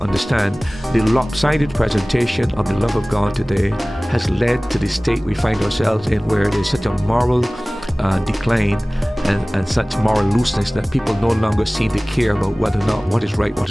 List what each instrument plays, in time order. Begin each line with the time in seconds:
Already playing: ambient pad G#3 D#5 A#5
0.08 wobble bass G#1, synth stab A#3 B3 D#4 F#4
0.16 snare, closed hi-hat
0.31 kick
0.39 snare, open hi-hat
0.54 cross-stick, closed hi-hat
0.61 wobble bass F1, analog synth pad G#3 G4 C5 D#5, ambient pad F4, kick, closed hi-hat, crash
0.84 synth stab G#3 C4 D#4 G4, open hi-hat
0.99 synth stab G#3 C4 D#4 G4, closed hi-hat
1.05 ambient pad C5, snare, closed hi-hat
1.22 closed hi-hat
1.29 wobble bass G#1, open hi-hat
1.44 wobble bass F1, synth stab G#3 C4 D#4 G4
1.52 closed hi-hat
1.65 ambient pad G5
1.75 soft synth lead D#5, kick, open hi-hat
1.90 wobble bass D#1, synth stab G#3 C4 D#4 G4, snare
1.98 snare, closed hi-hat
2.13 wobble bass F2
2.20 open hi-hat
2.36 cross-stick
2.43 wobble bass F1, kick, closed hi-hat
2.66 synth stab G#3 C4 D#4 G4, open hi-hat
2.81 synth stab G#3 C4 D#4 G4, closed hi-hat
2.89 soft synth lead G#5, snare, closed hi-hat
3.04 soft synth lead G#5, closed hi-hat
3.11 wobble bass G#1, open hi-hat
3.26 wobble bass F1, synth stab G#3 C4 D#4 G4
3.34 closed hi-hat
3.57 kick, open hi-hat
3.72 wobble bass D#1, synth stab G#3 C4 D#4 G4
3.79 soft synth lead F5, snare, closed hi-hat
3.95 wobble bass F2, soft synth lead F5
4.02 soft synth lead G#5, snare, open hi-hat
4.17 cross-stick
4.25 wobble bass G#1, analog synth pad F#3 G#4 A#4 D#5, ambient pad G#4, kick, closed hi-hat
4.47 synth stab A#3 B3 D#4 F#4, open hi-hat
4.62 synth stab A#3 B3 D#4 F#4, ambient pad D#5, closed hi-hat
4.71 snare, closed hi-hat
4.86 closed hi-hat
4.93 wobble bass B1, open hi-hat
5.08 wobble bass G#1, synth stab A#3 B3 D#4 F#4
5.16 closed hi-hat
5.39 soft synth lead F#5, kick, open hi-hat
5.53 wobble bass F#1, synth stab A#3 B3 D#4 F#4, snare
5.62 snare, closed hi-hat
5.77 wobble bass G#2
5.84 open hi-hat
5.90 ambient pad A#5
5.99 cross-stick
6.07 wobble bass G#1, kick, closed hi-hat
6.29 synth stab A#3 B3 D#4 F#4, open hi-hat
6.44 synth stab A#3 B3 D#4 F#4, closed hi-hat
6.52 soft synth lead B5, snare, closed hi-hat
6.67 soft synth lead B5, closed hi-hat
6.75 wobble bass B1, open hi-hat
6.90 wobble bass G#1, synth stab A#3 B3 D#4 F#4
6.98 closed hi-hat
7.20 kick, open hi-hat
7.36 wobble bass G#2
7.43 synth stab A#3 B3 D#4 F#4, snare, closed hi-hat
7.58 synth stab A#3 B3 D#4 F#4
7.66 synth stab A#3 B3 D#4 A#4, snare, open hi-hat
7.81 cross-stick
7.89 wobble bass F1, analog synth pad G#3 C5 G5, ambient pad F5, kick, closed hi-hat
8.11 synth stab G#3 C4 D#4 G4, open hi-hat
8.26 synth stab G#3 C4 D#4 G4, ambient pad C5, closed hi-hat
8.34 snare, closed hi-hat
8.49 closed hi-hat
8.57 wobble bass G#1, open hi-hat
8.72 wobble bass F1, synth stab G#3 C4 D#4 G4
8.79 closed hi-hat
8.86 ambient pad G5
9.02 soft synth lead D#5, kick, open hi-hat
9.17 wobble bass D#1, synth stab G#3 C4 D#4 G4, snare
9.25 snare, closed hi-hat
9.40 wobble bass F2
9.48 open hi-hat
9.63 cross-stick
9.70 wobble bass F1, kick, closed hi-hat
9.93 synth stab G#3 C4 D#4 G4, open hi-hat
10.08 synth stab G#3 C4 D#4 G4, closed hi-hat
10.16 soft synth lead G#5, snare, closed hi-hat
10.31 soft synth lead G#5, closed hi-hat
10.38 wobble bass G#1, open hi-hat
10.54 wobble bass F1, synth stab G#3 C4 D#4 G4
10.61 closed hi-hat
10.84 kick, open hi-hat
10.99 wobble bass D#1, synth stab G#3 C4 D#4 G4
11.07 soft synth lead F5, snare, closed hi-hat
11.22 wobble bass F2, soft synth lead F5
11.29 soft synth lead G#5, snare, open hi-hat
11.45 cross-stick
11.52 wobble bass G#1, analog synth pad F#4 G#4 A#4 D#5, ambient pad G#4, kick, closed hi-hat
11.75 synth stab A#3 B3 D#4 F#4, open hi-hat
11.90 synth stab A#3 B3 D#4 F#4, closed hi-hat
11.98 snare, closed hi-hat
12.03 ambient pad D#5
12.13 closed hi-hat
12.20 wobble bass B1, open hi-hat
12.35 wobble bass G#1, synth stab A#3 B3 D#4 F#4
12.43 closed hi-hat
12.66 soft synth lead F#5, kick, open hi-hat
12.81 wobble bass F#1, synth stab A#3 B3 D#4 F#4, ambient pad A#5, snare
12.89 snare, closed hi-hat
13.04 wobble bass G#2
13.11 open hi-hat
13.26 cross-stick
13.34 wobble bass G#1, kick, closed hi-hat
13.57 synth stab A#3 B3 D#4 F#4, open hi-hat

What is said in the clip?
understand. The lopsided presentation of the love of God today has led to the state we find ourselves in, where there's such a moral uh, decline and, and such moral looseness that people no longer to care about whether or not what is right, what